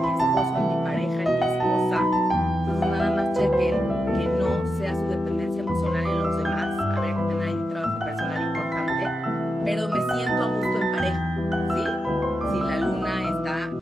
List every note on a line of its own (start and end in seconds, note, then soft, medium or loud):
0.00 0.20 E3 soft
0.00 0.20 C4 soft
0.00 0.21 E4 soft
0.00 0.21 B5 medium
0.20 0.55 C3 medium
0.20 0.38 A5 loud
0.37 0.56 F#5 medium
0.55 0.89 E3 medium
0.55 0.89 A3 soft
0.55 0.89 E4 medium
0.55 1.09 E5 medium
0.94 1.23 E3 soft
0.94 1.24 A3 soft
0.94 1.24 E4 soft
1.26 1.61 B2 medium
1.26 1.43 D#5 loud
1.42 1.60 F#5 medium
1.60 1.94 F#3 medium
1.60 1.95 B3 medium
1.60 1.95 D#4 medium
1.60 1.97 A5 medium
1.96 2.28 F#3 soft
1.96 2.28 B3 soft
1.96 2.28 D#4 soft
1.96 2.14 B5 loud
2.12 2.30 A5 medium
2.30 2.66 E2 medium
2.30 2.84 G5 loud
2.67 2.98 G3 soft
2.67 2.99 B3 soft
2.67 2.99 E4 medium
2.82 3.01 F#5 medium
3.00 3.33 G3 soft
3.00 3.33 B3 soft
3.00 3.33 E4 soft
3.00 3.18 E5 medium
3.19 3.36 G5 medium
3.36 3.73 D2 medium
3.36 3.70 F#3 soft
3.36 3.70 B3 soft
3.36 3.71 F#4 soft
3.36 3.54 B4 medium
3.53 3.72 C5 medium
3.72 4.10 C2 soft
3.72 4.07 A3 soft
3.72 4.07 C4 soft
3.72 4.07 E4 soft
3.72 3.91 D5 medium
3.90 4.09 E5 medium
4.07 4.45 D#2 soft
4.07 4.43 F#3 soft
4.07 4.44 B3 soft
4.07 4.44 F#4 soft
4.07 4.27 A4 medium
4.26 4.46 B4 medium
4.45 4.86 E2 soft
4.45 4.86 A4 medium
4.86 5.24 G3 soft
4.86 5.24 B3 soft
4.86 5.25 E4 soft
4.86 5.27 G4 soft
5.29 5.64 G3 soft
5.29 5.65 B3 soft
5.29 5.65 E4 soft
5.67 6.05 E2 soft
5.67 5.85 B4 medium
5.67 5.86 B5 medium
5.86 6.05 C5 medium
5.86 6.06 C6 medium
6.05 6.41 G3 soft
6.05 6.42 B3 soft
6.05 6.42 E4 soft
6.05 6.25 D5 soft
6.05 6.26 D6 medium
6.24 6.43 E5 medium
6.24 6.44 E6 medium
6.45 6.77 G3 soft
6.45 6.78 B3 soft
6.45 6.78 E4 soft
6.45 6.62 G5 medium
6.45 6.63 G6 medium
6.62 6.79 F#5 medium
6.62 6.79 F#6 medium
6.79 7.14 G2 soft
6.79 6.96 E5 medium
6.79 6.96 E6 medium
6.97 7.14 C5 soft
6.97 7.15 C6 medium
7.16 7.49 E3 soft
7.16 7.50 B3 soft
7.16 7.50 E4 soft
7.16 7.66 B4 soft
7.16 7.69 B5 medium
7.52 7.83 E3 soft
7.52 7.83 B3 soft
7.52 7.83 E4 soft
7.84 8.19 A2 soft
7.84 8.01 E5 medium
7.84 8.02 E6 medium
8.01 8.19 F#5 medium
8.01 8.19 F#6 medium
8.19 8.52 E3 soft
8.19 8.53 C4 soft
8.19 8.52 E4 soft
8.19 8.37 G5 medium
8.19 8.37 G6 medium
8.36 8.54 A5 medium
8.36 8.54 A6 medium
8.55 8.86 E3 soft
8.55 8.87 C4 soft
8.55 8.87 E4 soft
8.55 8.71 C6 medium
8.55 8.72 C7 medium
8.72 8.88 B5 medium
8.72 8.89 B6 medium
8.88 9.25 C3 soft
8.88 9.06 A5 medium
8.88 9.06 A6 medium
9.05 9.24 F#5 medium
9.05 9.24 F#6 medium
9.24 9.57 E3 soft
9.24 9.57 A3 soft
9.24 9.58 E4 soft
9.24 9.73 E5 soft
9.24 9.76 E6 medium
9.61 9.90 E3 soft
9.61 9.91 A3 soft
9.61 9.91 E4 soft
9.92 10.28 B2 medium
9.92 10.09 D#5 medium
9.92 10.10 D#6 medium
10.09 10.27 F#5 medium
10.09 10.28 F#6 medium
10.26 10.61 F#3 soft
10.26 10.61 B3 soft
10.26 10.61 D#4 soft
10.26 10.62 A5 medium
10.26 10.63 A6 medium
10.63 10.96 F#3 soft
10.63 10.96 B3 soft
10.63 10.96 D#4 soft
10.63 10.80 B5 medium
10.63 10.81 B6 medium
10.81 10.97 A5 medium
10.81 10.98 A6 medium
10.98 11.35 E2 soft
10.98 11.51 G5 medium
10.98 11.54 G6 medium
11.36 11.69 G3 soft
11.36 11.69 B3 soft
11.36 11.69 E4 soft
11.52 11.70 F#5 medium
11.52 11.71 F#6 medium
11.70 12.04 G3 soft
11.70 12.03 B3 soft
11.70 12.04 E4 soft
11.70 11.88 E5 medium
11.70 11.88 E6 medium
11.86 12.05 G5 medium
11.86 12.05 G6 medium
12.05 12.43 D2 soft
12.05 12.41 G#3 soft
12.05 12.41 B3 soft
12.05 12.42 E4 soft
12.05 12.24 B4 medium
12.05 12.24 B5 medium
12.22 12.43 C5 soft
12.22 12.43 C6 medium
12.41 12.84 C2 soft
12.41 12.80 A3 soft
12.41 12.81 C4 soft
12.41 12.81 E4 soft
12.41 12.63 D5 medium
12.41 12.63 D6 medium
12.61 12.83 E5 soft
12.61 12.83 E6 medium
12.81 13.25 B1 soft
12.81 13.22 A3 soft
12.81 13.22 B3 soft
12.81 13.23 D#4 soft
12.81 13.03 F#5 medium
12.81 13.04 F#6 medium
13.02 13.24 D#5 soft
13.02 13.25 D#6 medium
13.24 13.58 E3 soft
13.24 13.62 B3 soft
13.24 13.63 E4 soft
13.24 13.79 E5 soft
13.24 13.79 E6 medium
13.71 13.79 B2 soft